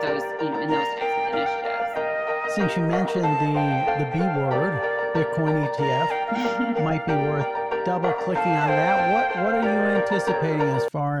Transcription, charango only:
0.06 G4 A#4 D5 G5 A#5
0.39 A#4 D5 G5 A#5
0.54 A#4 D5 A#5
0.70 A#4 D5 F5
1.01 A#4 D5 F5
1.17 D5 F5
1.32 A#4 D5 F5
1.64 A#4 D5 F5
1.80 D5 F5
1.95 G4 A#4 D#5 G5 A#5
2.27 A#4 D#5 G5 A#5
2.44 A#4 D#5 A#5
2.60 G4 A#4 D#5 G5 A#5
2.92 A#4 D#5 G5 A#5
3.08 A#4 D#5 A#5
3.23 A4 C5 F5
3.54 A4 C5 F5
3.71 C5 F5
3.87 A4 C5 F5
4.19 A4 C5 F5
4.34 C5 F5
4.51 G4 A#4 D5 G5 A#5
4.82 A#4 D5 G5 A#5
4.98 A#4 D5 A#5
5.14 G4 A#4 D5 G5 A#5
5.46 A#4 D5 G5 A#5
5.63 A#4 D5 A#5
5.78 A#4 D5 F5
6.10 A#4 D5 F5
6.28 D5 F5
6.44 A#4 D5 F5
6.75 A#4 D5 F5
6.91 D5 F5
7.08 G4 A#4 D5 G5 A#5
7.40 A#4 D5 G5 A#5
7.55 A#4 D5 A#5
7.71 G4 A#4 D5 G5 A#5
8.03 A#4 D5 G5 A#5
8.18 A#4 D5 A#5
8.35 A4 C5 F5
8.68 A4 C5 F5
8.83 C5 F5
8.97 A4 C5 F5
9.30 A4 C5 F5
9.46 C5 F5
9.62 G4 A#4 D5 G5 A#5
9.95 A#4 D5 G5 A#5
10.11 A#4 D5 A#5
10.27 G4 A#4 D5 G5 A#5
10.59 A#4 D5 G5 A#5
10.74 A#4 D5 A#5

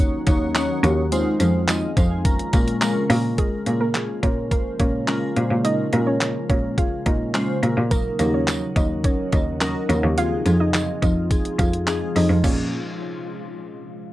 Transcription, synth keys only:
0.00 A#3 C#4 D#4 F#4 C#5
0.27 A#3 C#4 D#4 F#4 C#5
0.55 A#3 C#4 D#4 F#4 C#5
0.84 A#3 C#4 D#4 F#4 C#5
1.12 G#3 C4 D#4 F4 C5
1.40 G#3 C4 D#4 F4 C5
1.68 G#3 C4 D#4 F4 D#5
1.96 G#3 C4 D#4 F4 C5 F5
2.11 G#5
2.25 G#3 A#3 C#4 F4 A#4 A#5
2.53 G#3 A#3 C#4 F4 A#4
2.82 G#3 A#3 C#4 F4 A#4 C#6
3.10 G#3 A#3 C#4 F4 A#4
3.38 G#3 C#4 F4 A#4
3.66 G#3 C#4 F4 A#4
3.95 G#3 C#4 F4 G#4
4.23 G#3 C#4 F4 A#4
4.51 G#3 C#4 F4 C5
4.80 G#3 C#4 F4 A#4
5.08 G#3 C#4 F4 A#4
5.36 G#3 C#4 F4 C5
5.64 G#3 C#4 F4 A#4
5.93 G#3 C#4 F4 A#4
6.21 G#3 C#4 F4 A#4
6.50 G#3 C#4 F4 A#4
6.78 G#3 C#4 F4 G#4
7.06 G#3 C#4 F4 A#4
7.34 G#3 C#4 F4 C5
7.62 G#3 C#4 F4 A#4
7.91 F#3 C#4 D#4 A#4
8.19 F#3 C#4 D#4 A#4
8.48 F#3 C#4 D#4 A#4
8.76 F#3 C#4 D#4 A#4
9.04 F#3 C#4 D#4 A#4
9.33 F#3 C#4 D#4 A#4
9.61 F#3 C#4 D#4 A#4
9.89 F#3 C#4 D#4 A#4
10.17 F3 C4 D#4 G#4
10.46 F3 C4 D#4 G#4
10.74 F3 C4 D#4 G#4
11.02 F3 C4 D#4 F4
11.31 F3 C4 D#4 G#4
11.59 F3 C4 D#4 G#4
11.87 F3 C4 D#4 G#4
12.15 F3 C4 D#4 G#4
12.44 F3 A#3 C#4 G#4

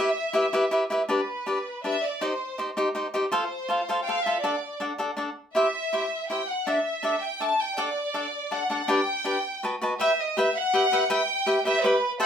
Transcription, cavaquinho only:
0.33 E4 G4 B4 E5
0.53 E4 G4 B4 E5
0.71 E4 G4 B4 E5
0.90 E4 G4 B4 E5
1.09 D4 G4 B4 D5
1.46 D4 G4 B4 D5
1.84 D4 G4 B4 D5
2.21 D#4 G4 C5 D#5
2.58 D#4 G4 C5 D#5
2.77 D#4 G4 C5 D#5
2.95 D#4 G4 C5 D#5
3.14 D#4 G4 C5 D#5
3.32 F4 A4 C5 F5
3.69 F4 A4 C5 F5
3.89 F4 A4 C5 F5
4.07 F4 A4 C5 F5
4.26 F4 A4 C5 F5
4.44 D4 A4 D5 F#5
4.80 D4 A4 D5 F#5
4.98 D4 A4 D5 F#5
5.17 D4 A4 D5 F#5
5.55 E4 G4 C5 E5
5.93 E4 G4 C5 E5
6.30 E4 G4 C5 E5
6.67 D4 A4 D5 E5
7.03 D4 A4 D5 E5
7.40 D4 A4 D5 E5
7.77 D4 A4 D5 F#5
8.14 D4 A4 D5 F#5
8.51 D4 A4 D5 F#5
8.70 D4 A4 D5 F#5
8.88 D4 G4 B4 G5
9.24 D4 G4 B4 G5
9.63 F#4 B4 D#5 A5
9.81 F#4 B4 D#5 A5
10.00 G4 B4 E5 G5
10.37 G4 B4 E5 G5
10.73 G4 B4 E5 G5
10.92 G4 B4 E5 G5
11.10 G4 B4 E5 G5
11.46 G4 B4 E5 G5
11.65 G4 B4 E5 G5
11.84 G4 B4 E5 G5
12.20 A4 C5 E5 G5

